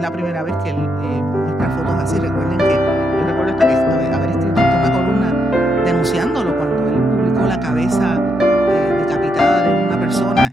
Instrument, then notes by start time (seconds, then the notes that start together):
upright piano
Already playing: G2 E3 C4 E4 G4 C5 E5 F5
0.22 C5
0.49 G2
0.77 D3
1.04 B3
1.34 G4
1.59 C2
1.84 G2
2.10 E3
2.35 C4
2.59 G4 D5
2.87 E4
3.13 G4
3.37 E4
3.61 C4 E5
3.87 E3
4.12 G2
4.35 E3
4.56 C2 F5
4.83 C3
5.07 A3
5.31 D4
5.52 F4 C5
5.77 A4
6.02 F4
6.25 A4
6.48 D4
6.71 A3
6.94 C3
7.18 A3
7.36 B1
7.67 B2
7.92 G3
8.16 D4
8.40 F4 D5
8.67 G4
8.90 F4
9.16 G4
9.39 D4 F5
9.66 G3
9.90 B2
10.15 G3
10.37 C2 G5